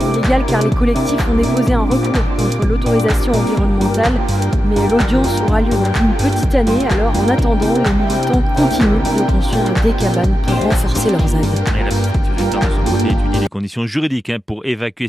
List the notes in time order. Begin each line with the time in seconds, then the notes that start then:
Already playing: A#3 C4 D4 E4 G4 D6
0.00 C3, muted clean electric guitar stroke, open hi-hat, tambourine, high conga
0.13 muted clean electric guitar stroke, closed hi-hat, tambourine
0.24 C2, kick, clap, closed hi-hat
0.37 D4 E4 A#4, tambourine, high conga
0.48 C3, open hi-hat
0.61 closed hi-hat
0.71 C2, muted clean electric guitar stroke, kick, closed hi-hat, tambourine, high conga
0.84 C3, tambourine
0.95 C3 D4 E4 A#4, open hi-hat, tambourine
1.09 C2, closed hi-hat, tambourine, high conga
1.19 C2 A#3 C4 D4 E4 G4, kick, clap, closed hi-hat
1.42 C3 D4 E4 A#4, open hi-hat, tambourine, high conga
1.57 closed hi-hat
1.66 A#1 A#3 C4 D4 F4 G4, kick, closed hi-hat, tambourine
1.80 tambourine
1.90 A#2, muted clean electric guitar stroke, open hi-hat, tambourine, high conga
2.04 muted clean electric guitar stroke, clap, closed hi-hat, tambourine
2.15 A#1, kick, clap, closed hi-hat
2.27 D4 G4 C5, tambourine, high conga
2.38 A#2, open hi-hat, tambourine
2.52 closed hi-hat
2.62 A#1, muted clean electric guitar stroke, kick, closed hi-hat, tambourine, high conga
2.75 tambourine
2.86 A#2 D4 G4 D5, open hi-hat, tambourine
2.99 closed hi-hat, tambourine, high conga
3.09 A#1 A#3 C4 D4 F4 G4, kick, clap, closed hi-hat, tambourine
3.24 tambourine
3.33 A#2 D4 G4 A#4, open hi-hat, tambourine, high conga
3.47 open hi-hat, tambourine
3.57 G1 A#3 D4 F4 G4 A#4 G5, kick, closed hi-hat
3.70 G2, tambourine
3.80 G2, muted clean electric guitar stroke, open hi-hat, tambourine, high conga
3.94 muted clean electric guitar stroke, closed hi-hat
4.05 G1, kick, clap, closed hi-hat
4.18 F4 G4 C5, tambourine, high conga
4.29 G2, open hi-hat, tambourine
4.42 closed hi-hat
4.52 G1, muted clean electric guitar stroke, kick, closed hi-hat, tambourine, high conga
4.66 tambourine
4.76 G2 F4 G4 A#4, open hi-hat, tambourine
4.89 G1, closed hi-hat, tambourine, high conga
5.00 G1 A#3 D4 F4 G4 A#4, kick, clap, closed hi-hat, tambourine
5.13 tambourine, low conga
5.24 G2 F4 G4 A#4, open hi-hat, tambourine, high conga
5.37 closed hi-hat, tambourine
5.47 G1 A#3 D4 F4 G4, kick, closed hi-hat
5.61 G2, tambourine
5.71 G2, muted clean electric guitar stroke, open hi-hat, tambourine, high conga
5.85 muted clean electric guitar stroke, clap, closed hi-hat, tambourine
5.95 G1, kick, clap, closed hi-hat
6.08 F4 G4 A4, tambourine, high conga
6.19 G2, open hi-hat, tambourine
6.33 closed hi-hat, tambourine
6.43 G1, muted clean electric guitar stroke, kick, closed hi-hat, tambourine, high conga
6.56 tambourine
6.67 G2 F4 G4 C5, open hi-hat, tambourine
6.80 G1, closed hi-hat, tambourine, high conga
6.91 G1 A#3 D4 F4 G4 A#4, kick, clap, closed hi-hat, tambourine
7.04 tambourine
7.14 G2 F4 G4 A#4, open hi-hat, tambourine, high conga
7.28 closed hi-hat
7.38 C2 C4 D4 E4 G4 A#4, kick, closed hi-hat, tambourine
7.52 tambourine
7.61 C3, muted clean electric guitar stroke, open hi-hat, tambourine, high conga
7.75 muted clean electric guitar stroke, closed hi-hat, tambourine
7.86 C2, kick, clap, closed hi-hat, tambourine
7.99 D4 E4 G4, tambourine, high conga
8.10 C3, open hi-hat, tambourine
8.23 closed hi-hat, tambourine
8.33 C2, muted clean electric guitar stroke, kick, closed hi-hat, tambourine, high conga
8.47 tambourine
8.57 C3 D4 E4 A#4, open hi-hat, tambourine
8.71 C2, closed hi-hat, tambourine, high conga
8.81 C2 C4 D4 E4 G4 A#4, kick, clap, closed hi-hat, tambourine
8.95 tambourine, low conga
9.04 C3 D4 E4 A#4, open hi-hat, tambourine, high conga
9.18 closed hi-hat, tambourine
9.28 A#1 C4 D4 F4 G4 A#4, kick, closed hi-hat
9.42 A#2, tambourine
9.52 A#2, muted clean electric guitar stroke, open hi-hat, tambourine, high conga
9.65 muted clean electric guitar stroke, clap, closed hi-hat, tambourine
9.76 A#1, kick, clap, closed hi-hat, tambourine
9.89 D4 G4 C5, tambourine, high conga
10.00 A#2, open hi-hat, tambourine
10.14 closed hi-hat
10.23 A#1, muted clean electric guitar stroke, kick, closed hi-hat, tambourine, high conga
10.37 A#2, tambourine
10.47 A#2 C4 D4 F4 G4 C5, open hi-hat, tambourine
10.61 A#1, closed hi-hat, tambourine, high conga
10.71 A#1, kick, clap, closed hi-hat, tambourine
10.86 tambourine
10.95 A#2 C4 D4 F4 G4 A#4 C5, open hi-hat, tambourine, high conga
11.09 closed hi-hat, tambourine
11.19 G1 A#3 D4 F4 G4 A#4 G5, kick, closed hi-hat, tambourine
11.34 tambourine
11.42 G2, muted clean electric guitar stroke, open hi-hat, tambourine, high conga
11.56 muted clean electric guitar stroke, closed hi-hat, tambourine
11.67 G1, kick, clap, closed hi-hat, tambourine
11.80 F4 G4 A#4, tambourine, high conga
11.91 G2, open hi-hat, tambourine
12.04 closed hi-hat
12.14 G1, muted clean electric guitar stroke, kick, closed hi-hat, tambourine, high conga
12.28 G2, tambourine
12.38 G2 F4 G4 A#4, open hi-hat, tambourine
12.52 G1, closed hi-hat, tambourine, high conga
12.62 G1 A#3 D4 F4 G4 A#4, kick, clap, closed hi-hat
12.76 tambourine, low conga
12.85 G2 F4 G4 A4, open hi-hat, tambourine, high conga
13.00 closed hi-hat, tambourine
13.10 G1 A#3 D4 F4 G4, kick, closed hi-hat, tambourine
13.24 tambourine
13.33 G2, muted clean electric guitar stroke, open hi-hat, tambourine, high conga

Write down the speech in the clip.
Illégal car les collectifs ont déposé un recours contre l'autorisation environnementale, mais l'audience aura lieu dans une petite année. Alors en attendant, les militants continuent de construire des cabanes pour renforcer leur ZAD. Et la préfecture du Tarn de son côté étudie les conditions juridiques hein, pour évacuer